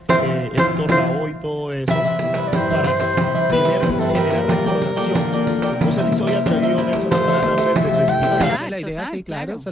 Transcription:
0.09 C4 E4 F4 C5 E5 F5, pandeiro
0.57 C4 E4 F4 C5 E5 F5, pandeiro
0.88 C4 E4 F4 C5 E5 F5, pandeiro
1.88 C3 G4 B4 C5 E5, pandeiro
2.05 B4 C5 E5, pandeiro
2.19 G3 B3 E4, muted cavaquinho stroke, pandeiro
2.34 B4 C5 E5, pandeiro
2.48 D5
2.53 G2 G3 E4 G4 B4 C5 E5, pandeiro
2.70 B4 C5 E5, pandeiro
2.84 C5, pandeiro
3.00 G3 E4 B4 C5 E5, pandeiro
3.17 C3 G4 B4 C5 E5, pandeiro
3.35 B4 C5 E5, pandeiro
3.50 G3 B3 E4 B4, muted cavaquinho stroke, pandeiro
3.65 B4 C5 E5, pandeiro
3.81 G2 G3 B3 E4 C5, pandeiro
3.90 B4
3.99 A4 B4 C5 E5, pandeiro
4.09 B4
4.15 G4 A#4 B4 C5 E5, pandeiro
4.30 A#3 F4 B4 C5 E5, pandeiro
4.49 G3 F4 A#4 D5 G5, pandeiro
4.66 A#4 D5 G5, pandeiro
4.81 muted cavaquinho stroke, pandeiro
4.96 A#3 F4 A4 A#4 D5 G5, pandeiro
5.15 D3 F4 A#4 D5 G5, pandeiro
5.32 A#3 F4 A4 A#4 D5 G5, pandeiro
5.47 A#3 F4 A4, pandeiro
5.62 A#4 D5 G5, pandeiro
5.81 C3 A#3 C#4 E4 A#4 C5 E5, pandeiro
5.97 A#3 C#4 E4 A#4 C5 E5, pandeiro
6.12 muted cavaquinho stroke, pandeiro
6.27 A#4 C5 E5, pandeiro
6.46 G3 A#3 C#4 E4, pandeiro
6.62 A#4 C5 E5, pandeiro
6.77 E4 A#4 C5 E5, pandeiro
6.92 A3 E4 G4 A#4 C5 E5, pandeiro
7.11 F3 F4 A4 C5 E5, pandeiro
7.27 A4 C5 E5, pandeiro
7.43 A3 E4 G4, muted cavaquinho stroke, pandeiro
7.57 A4 C5 E5, pandeiro
7.76 C3 A3 E4 F4 G4 A4 C5 E5, pandeiro
7.93 A4 C5 E5, pandeiro
8.08 G5, pandeiro
8.23 A3 E4 G4 A4 C5 E5, pandeiro
8.41 F3 F4 A4 C5 E5 F5, pandeiro

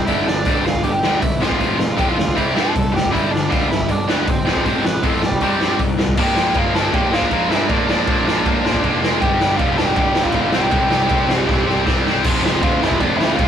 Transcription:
0.06 G1 G2 D3 G3 E4 E5, kick, open hi-hat
0.26 G1 G2 D3 D4 D5, snare
0.45 D2 G2 D3 G3, kick, open hi-hat
0.64 G1 G2 D3 F4 F5, snare
0.75 kick
0.83 G1 G2 D3 G4 G5, kick, open hi-hat
0.92 G4 G5
1.03 D2 G2 D3 G3, snare
1.20 B1 G2 D3 E4 E5, kick, open hi-hat
1.40 A1 F2 C3 F3 F4 F5, snare
1.51 kick
1.59 A1 F2 C3 F3, kick, open hi-hat
1.77 A1 F2 C3, snare
1.97 E2 F2 C3 F3 G4 G5, kick, open hi-hat
2.08 F4 F5
2.18 D2 F2 C3, snare
2.28 kick
2.35 C2 C3 G3 C4 E4 E5, kick, open hi-hat
2.55 G2 C3 G3 C4 A4 A5, snare
2.73 C2 C3 G3, kick, open hi-hat
2.92 F#1 C3 G3 G4
2.96 G5, snare
3.05 kick
3.11 G1 G2 D3 G3 E4 E5, kick
3.16 open hi-hat
3.30 G1 G2 D3 D4 D5
3.35 snare
3.49 D2 G2 D3 G3 F4 F5, kick, open hi-hat
3.70 G1 G2 D3 E4 E5, snare
3.80 kick
3.89 G1 G2 D3 D4 D5, kick, open hi-hat
4.08 D2 G2 D3 G3 B3 B4, snare
4.27 G#1 G2 D3 C4 C5, kick, open hi-hat
4.45 A1 F2 C3 F3, snare
4.56 kick
4.64 A1 F2 C3 F3 C5, kick, open hi-hat
4.69 C4
4.84 A1 F2 C3 B3 B4, snare
5.03 E2 F2 C3 F3 A3, kick, open hi-hat
5.07 A4
5.22 A1 F2 C3 G3, snare
5.26 G4
5.32 kick
5.40 C2 C3 G3 C4, kick, open hi-hat
5.60 G2 C3 G3 C4, snare
5.79 C2 C3 G3, kick, open hi-hat
5.98 C2 C3 G3, snare
6.08 kick
6.17 A#1 A#2 F3 A#3 G4, kick, crash
6.22 G5
6.35 A#1 A#2 F3 A#3, snare
6.54 G1 A#2 F3 A#3 F4, kick, ride
6.58 F5
6.74 A#2 F3 A#3 A4 A5, snare
6.92 A#1 A#2 F3 A#3 G4 G5, kick, ride
7.12 A#1 A#2 F3 A#3 F4 F5, snare
7.22 kick
7.31 A#1 A#2 F3 A#3, kick, ride
7.49 G2 A#2 F3 A#3 E4 E5, snare
7.69 A#1 A#2 F3 A#3 D4 D5, kick, ride
7.86 A#1 A#2 F3 D4 D5, snare
7.90 A#3
8.07 A#1 A#2 F3 A#3, kick, ride
8.25 A#1 A#2 F3 A#3, snare
8.45 A#1 A#2 F3 A#3, kick, ride
8.63 A#1 A#2 F3 A#3, snare
8.74 kick
8.83 F1 A#2 F3 A#3, kick, ride
9.02 A#2 F3 A#3, snare
9.21 G1 G2 D3 G3 G4 G5, kick, ride
9.40 G1 G2 D3 G3, snare
9.57 F1 G2 D3 G3 F4 F5, kick, ride
9.77 G2 D3 G3 A4 A5, snare
9.85 G4 G5
9.96 G1 G2 D3 G3 G4 G5, kick, ride
10.14 G1 G2 D3 G3, snare
10.23 F4 F5, kick
10.32 G1 G2 D3 G3, kick, ride
10.52 C2 C3 G3 C4 G4 G5, snare
10.71 C2 C3 G3 C4, kick, ride
10.90 C2 C3 G3 C4, snare
11.09 C2 C3 G3 C4, kick, ride
11.28 C2 C3 G3 C4, snare
11.41 F5
11.47 C2 C3 G3 C4, kick, snare
11.67 C2 C3 G3 C4, snare
11.86 C2 C3 G3 C4, kick, snare
12.06 C3 G3 C4, snare
12.24 F1 F2 C3 F3, kick, crash
12.42 F1 F2 C3 F3, snare
12.62 D2 F2 C3 F3 F4 F5, kick, ride
12.80 F1 F2 C3 F3 E4, snare
12.84 E5
12.91 kick
12.99 F1 F2 C3 F3 D4 D5, kick, ride
13.16 D2 F2 C3 F3 E4 E5
13.21 snare
13.35 C2 F2 C3 F3 F4 F5, ride
13.39 kick

